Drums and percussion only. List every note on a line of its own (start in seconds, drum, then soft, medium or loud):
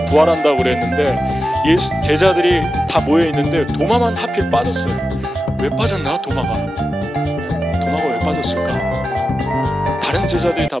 0.10 shekere loud
0.34 low agogo medium
0.34 shekere medium
0.59 shekere loud
0.72 high conga medium
0.81 low conga medium
0.81 low agogo medium
0.81 shekere medium
1.05 low agogo medium
1.05 shekere loud
1.29 low conga medium
1.29 shekere medium
1.42 low agogo medium
1.55 shekere medium
1.65 high conga medium
1.77 low conga medium
1.77 low agogo medium
1.77 shekere medium
2.02 shekere medium
2.26 high conga medium
2.26 low agogo medium
2.26 shekere medium
2.50 shekere loud
2.62 high conga medium
2.74 low conga medium
2.74 low agogo medium
2.74 shekere medium
2.97 high conga medium
2.97 low agogo medium
2.97 shekere loud
3.21 low conga medium
3.21 shekere medium
3.34 low agogo medium
3.44 low conga medium
3.44 shekere medium
3.57 high conga medium
3.68 low conga medium
3.68 low agogo medium
3.68 shekere medium
3.92 shekere loud
4.15 low agogo medium
4.15 shekere medium
4.40 shekere loud
4.53 high conga medium
4.64 low conga medium
4.64 low agogo medium
4.64 shekere medium
4.88 low agogo medium
4.88 shekere loud
5.10 low conga medium
5.10 shekere medium
5.25 low agogo medium
5.35 shekere medium
5.48 high conga medium
5.59 low conga medium
5.59 low agogo medium
5.83 shekere loud
6.05 low agogo medium
6.05 shekere medium
6.29 shekere loud
6.43 high conga medium
6.53 low conga medium
6.53 low agogo medium
6.53 shekere medium
6.77 low agogo medium
6.77 shekere medium
7.01 low conga medium
7.01 shekere medium
7.14 low agogo medium
7.25 shekere medium
7.37 high conga medium
7.49 low conga medium
7.49 low agogo medium
7.49 shekere medium
7.73 shekere medium
7.97 low agogo medium
7.97 shekere medium
8.20 shekere medium
8.33 high conga medium
8.44 low conga medium
8.44 low agogo medium
8.44 shekere medium
8.69 low agogo medium
8.69 shekere medium
8.92 low conga medium
8.92 shekere medium
9.05 low agogo medium
9.16 shekere medium
9.29 high conga medium
9.40 low conga medium
9.40 low agogo medium
9.40 shekere medium
9.65 shekere medium
9.87 high conga medium
9.87 low agogo medium
10.13 shekere medium
10.24 high conga medium
10.34 low conga medium
10.34 low agogo medium
10.34 shekere medium
10.59 high conga medium
10.59 low agogo medium
10.59 shekere medium